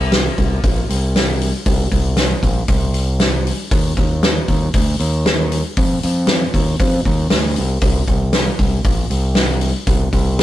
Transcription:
0.00 0.28 C2 medium
0.12 snare medium
0.12 open hi-hat medium
0.38 0.59 C2 medium
0.38 kick medium
0.38 open hi-hat soft
0.64 0.84 A#1 medium
0.64 kick loud
0.64 open hi-hat medium
0.89 1.50 C2 medium
0.89 open hi-hat soft
1.16 snare medium
1.16 open hi-hat medium
1.42 open hi-hat soft
1.66 1.87 C2 medium
1.66 kick loud
1.66 open hi-hat medium
1.92 2.33 C2 medium
1.92 kick medium
1.92 open hi-hat soft
2.17 snare medium
2.17 open hi-hat medium
2.43 2.63 A#1 medium
2.43 kick medium
2.43 open hi-hat soft
2.68 3.50 C2 medium
2.68 kick loud
2.68 open hi-hat medium
2.94 open hi-hat soft
3.20 snare medium
3.20 open hi-hat medium
3.47 open hi-hat soft
3.71 3.92 D#2 medium
3.71 kick loud
3.71 open hi-hat medium
3.97 4.38 D#2 medium
3.97 kick medium
3.97 open hi-hat soft
4.23 snare loud
4.23 open hi-hat soft
4.48 4.69 D#2 medium
4.48 kick medium
4.48 open hi-hat soft
4.74 4.95 D2 medium
4.74 kick medium
4.74 open hi-hat medium
5.00 5.61 D#2 medium
5.00 open hi-hat soft
5.26 snare medium
5.26 open hi-hat medium
5.52 open hi-hat soft
5.77 5.97 F2 medium
5.77 kick loud
5.77 open hi-hat medium
6.03 6.44 F2 medium
6.03 open hi-hat soft
6.27 snare medium
6.27 open hi-hat medium
6.54 6.74 D#2 medium
6.54 kick medium
6.54 open hi-hat medium
6.80 7.00 F2 medium
6.80 kick loud
6.80 open hi-hat medium
7.05 7.29 D#2 medium
7.05 kick medium
7.05 open hi-hat soft
7.30 7.54 D2 medium
7.30 snare medium
7.30 open hi-hat medium
7.56 7.81 C2 medium
7.56 open hi-hat soft
7.81 8.02 C2 medium
7.81 kick loud
7.81 open hi-hat medium
8.08 8.49 C2 medium
8.08 kick medium
8.08 open hi-hat soft
8.33 snare medium
8.33 open hi-hat medium
8.59 8.80 C2 medium
8.59 kick medium
8.59 open hi-hat soft
8.85 9.05 A#1 medium
8.85 kick medium
8.85 open hi-hat medium
9.10 9.71 C2 medium
9.10 open hi-hat soft
9.35 snare medium
9.35 open hi-hat medium
9.61 open hi-hat soft
9.87 10.08 C2 medium
9.87 kick loud
9.87 open hi-hat medium
10.13 10.42 C2 medium
10.13 kick medium
10.13 open hi-hat soft
10.39 snare loud
10.39 open hi-hat medium

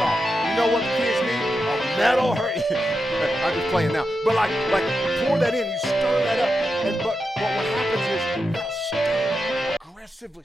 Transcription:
0.00 0.23 B5 loud
0.06 0.44 A2 medium
0.06 0.43 E3 loud
0.06 0.45 A3 loud
0.25 0.45 A5 loud
0.44 0.82 E3 loud
0.44 0.82 B3 loud
0.44 0.82 E4 loud
0.44 0.64 G5 loud
0.63 0.82 E5 loud
0.82 1.02 C3 loud
0.82 1.01 G3 medium
0.82 1.02 C4 loud
0.82 1.20 C5 loud
1.02 1.21 G3 loud
1.02 1.21 D4 loud
1.02 1.21 G4 loud
1.21 1.59 B2 medium
1.21 1.60 F#3 loud
1.21 1.60 B3 loud
1.41 1.80 A4 medium
1.61 1.79 A2 medium
1.61 1.80 E3 medium
1.61 1.80 A3 medium
1.80 1.98 C3 medium
1.80 1.98 G3 medium
1.80 1.98 C4 medium
1.80 2.16 C5 medium
1.98 2.17 F3 medium
1.98 2.18 C4 medium
1.98 2.18 F4 loud
2.17 2.33 A2 medium
2.17 2.34 E3 medium
2.36 2.57 E5 medium
2.36 muted distorted electric guitar stroke medium
2.58 2.77 D5 medium
2.75 2.92 A2 medium
2.75 2.93 E3 medium
2.75 2.93 A3 medium
2.75 2.95 D5 medium
2.93 3.11 C3 medium
2.93 3.12 G3 medium
2.93 3.13 C4 medium
2.93 3.33 C5 medium
3.12 3.31 A2 medium
3.12 3.32 E3 medium
3.12 3.32 A3 medium
3.32 3.51 C3 medium
3.32 3.52 G3 medium
3.32 3.51 C4 medium
3.32 3.52 C5 medium
3.52 3.71 F3 medium
3.52 3.71 C4 loud
3.52 3.72 F4 loud
3.52 4.26 A4 medium
3.71 3.87 A2 medium
3.71 3.87 E3 medium
3.90 muted distorted electric guitar stroke medium
4.30 4.48 A2 medium
4.30 4.49 E3 medium
4.30 4.49 A3 medium
4.49 4.67 C3 medium
4.49 4.68 G3 medium
4.49 4.68 C4 medium
4.49 4.87 A4 medium
4.68 4.87 A2 medium
4.68 4.87 E3 loud
4.68 4.87 A3 loud
4.88 5.05 C3 medium
4.88 5.07 G3 medium
4.88 5.06 C4 loud
4.88 5.24 C5 loud
5.06 5.25 F3 medium
5.06 5.26 C4 medium
5.06 5.26 F4 loud
5.26 5.42 A2 medium
5.26 5.42 E3 medium
5.26 5.39 D5 medium
5.41 5.46 D5 medium
5.45 5.82 E5 medium
5.45 muted distorted electric guitar stroke medium
5.84 6.22 C3 medium
5.84 6.22 G3 medium
5.84 6.23 C4 loud
5.84 6.21 D5 medium
6.23 6.41 A2 medium
6.23 6.42 E3 loud
6.23 6.42 A3 loud
6.23 6.42 C5 medium
6.41 6.61 C3 medium
6.41 6.61 G3 medium
6.41 6.60 C4 medium
6.41 6.63 D5 medium
6.61 6.80 F3 medium
6.61 6.80 C4 medium
6.61 6.81 F4 medium
6.61 7.02 C5 medium
6.80 6.96 A2 medium
6.80 6.96 E3 medium
7.00 7.21 E5 medium
7.00 muted distorted electric guitar stroke medium
7.20 7.60 G5 loud
7.37 7.76 C3 medium
7.37 7.76 G3 medium
7.37 7.76 C4 loud
7.58 7.76 A4 medium
7.76 7.94 A2 medium
7.76 7.95 E3 medium
7.76 7.95 A3 loud
7.76 7.95 A4 medium
7.94 8.14 C3 medium
7.94 8.15 G3 medium
7.94 8.14 C4 medium
7.94 8.33 C5 medium
8.14 8.34 F3 medium
8.14 8.34 C4 loud
8.14 8.35 F4 loud
8.35 8.51 A2 medium
8.35 8.51 E3 medium
8.54 8.91 E5 medium
8.54 muted distorted electric guitar stroke medium
8.93 9.12 A2 medium
8.93 9.12 E3 medium
8.93 9.12 A3 medium
8.93 9.34 D5 medium
9.12 9.30 C3 medium
9.12 9.30 G3 medium
9.12 9.30 C4 medium
9.30 9.49 A2 medium
9.30 9.50 E3 loud
9.30 9.50 A3 loud
9.34 9.73 C5 medium
9.50 9.69 C3 medium
9.50 9.69 G3 medium
9.50 9.69 C4 loud
9.69 9.77 F3 medium
9.69 9.77 C4 medium
9.69 9.77 F4 loud
9.69 9.77 D5 medium

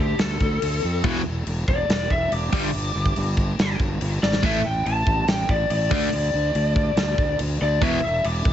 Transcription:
0.00 0.12 D2 medium
0.00 0.19 G4 loud
0.19 0.37 D2 medium
0.19 1.02 A4 loud
0.19 snare loud
0.19 crash medium
0.40 0.58 D2 medium
0.40 kick medium
0.62 0.79 D2 medium
0.62 crash medium
0.84 1.01 F2 medium
1.04 1.22 E1 loud
1.04 1.21 E2 medium
1.04 1.21 B2 loud
1.04 1.21 E3 loud
1.04 kick loud
1.04 crash medium
1.16 snare soft
1.25 1.42 E1 medium
1.47 1.64 E1 medium
1.47 crash medium
1.68 1.85 E1 medium
1.68 2.09 D5 medium
1.68 kick medium
1.88 2.06 E1 medium
1.88 snare loud
1.88 crash medium
2.10 2.28 E1 medium
2.10 2.31 E5 loud
2.10 kick medium
2.32 2.49 E1 medium
2.32 2.52 D6 loud
2.32 crash medium
2.53 2.70 G1 medium
2.53 2.69 G2 loud
2.53 2.70 D3 loud
2.53 2.70 G3 loud
2.53 3.76 D6 loud
2.53 kick loud
2.53 crash loud
2.74 2.91 G1 loud
2.74 crash medium
2.95 3.12 G1 medium
3.06 kick medium
3.16 3.51 G1 medium
3.16 crash medium
3.37 kick medium
3.59 3.76 G1 medium
3.59 snare loud
3.59 crash medium
3.80 3.97 G1 medium
3.80 kick medium
4.01 4.19 G1 medium
4.01 crash medium
4.23 4.40 G#1 medium
4.23 4.43 D5 loud
4.23 snare medium
4.33 snare medium
4.43 4.61 A1 loud
4.43 4.60 A2 medium
4.43 4.60 E3 loud
4.43 4.61 A3 loud
4.43 4.64 E5 loud
4.43 kick loud
4.43 splash medium
4.43 crash medium
4.65 4.82 A1 medium
4.65 4.85 G5 medium
4.86 5.03 A1 medium
4.86 5.27 A5 loud
4.86 crash medium
5.07 5.24 A1 medium
5.07 kick medium
5.28 5.45 A1 medium
5.28 5.49 G5 medium
5.28 snare loud
5.28 crash medium
5.49 5.66 A1 medium
5.49 5.70 D5 medium
5.49 kick medium
5.70 5.87 A1 medium
5.70 5.91 D5 loud
5.70 crash medium
5.91 6.09 D2 medium
5.91 6.08 D3 loud
5.91 6.08 A3 loud
5.91 6.09 D4 loud
5.91 6.13 D5 medium
5.91 kick loud
5.91 crash loud
6.12 6.30 D2 loud
6.12 7.37 D5 loud
6.12 crash medium
6.34 6.51 D2 medium
6.55 6.90 D2 medium
6.55 crash medium
6.76 kick medium
6.96 7.14 D2 medium
6.96 snare loud
6.96 crash medium
7.18 7.36 D2 medium
7.18 kick medium
7.39 7.57 D2 medium
7.39 crash medium
7.61 7.79 D2 medium
7.61 7.82 D5 loud
7.82 8.00 E1 loud
7.82 7.99 E2 loud
7.82 7.99 B2 loud
7.82 8.00 E3 loud
7.82 8.03 E5 loud
7.82 kick loud
7.82 crash medium
8.04 8.21 E1 medium
8.04 8.24 E5 medium
8.24 8.42 E1 medium
8.24 8.53 D6 loud
8.24 crash medium
8.45 8.53 E1 medium
8.45 kick medium

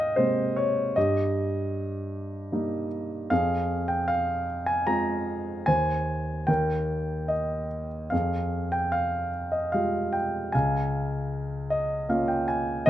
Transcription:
0.00 0.92 G#2 soft
0.00 0.16 C5 soft
0.00 0.96 D#5 medium
0.00 0.98 F5 medium
0.00 0.98 G5 medium
0.16 0.94 C3 soft
0.16 0.94 G#3 soft
0.16 0.94 A#3 soft
0.16 0.58 C5 medium
0.56 0.97 C#5 medium
0.96 3.27 G2 soft
0.96 2.88 G4 soft
0.96 2.87 D#5 medium
2.52 3.28 G3 soft
2.52 3.28 A#3 soft
2.52 3.29 D#4 soft
3.30 5.64 F2 soft
3.30 4.45 G#4 medium
3.30 3.91 F5 medium
3.88 4.09 G5 medium
4.08 4.69 F5 medium
4.66 4.88 G#5 medium
4.87 5.65 G#3 soft
4.87 5.65 C4 soft
4.87 5.65 F4 soft
4.87 5.69 A#5 medium
5.66 6.46 D#2 soft
5.66 6.44 C5 soft
5.66 6.50 G#5 medium
6.47 8.08 D#2 soft
6.47 7.67 A#4 soft
6.47 7.32 G5 medium
7.28 7.87 D#5 medium
8.10 10.50 F2 soft
8.10 9.30 G#4 soft
8.10 8.74 F5 medium
8.72 8.94 G5 medium
8.92 9.55 F5 medium
9.52 9.73 D#5 medium
9.72 10.51 G3 soft
9.72 10.52 G#3 soft
9.72 10.52 F4 soft
9.72 10.14 F5 medium
10.13 10.50 G5 medium
10.52 12.84 C#2 medium
10.52 12.08 F5 soft
10.52 12.44 G#5 medium
11.70 12.07 D#5 medium
12.09 12.85 A#3 soft
12.09 12.86 C#4 soft
12.09 12.86 F4 soft
12.09 12.28 F5 soft
12.28 12.47 G5 medium
12.48 12.85 G#5 medium
12.86 12.90 D#5 medium

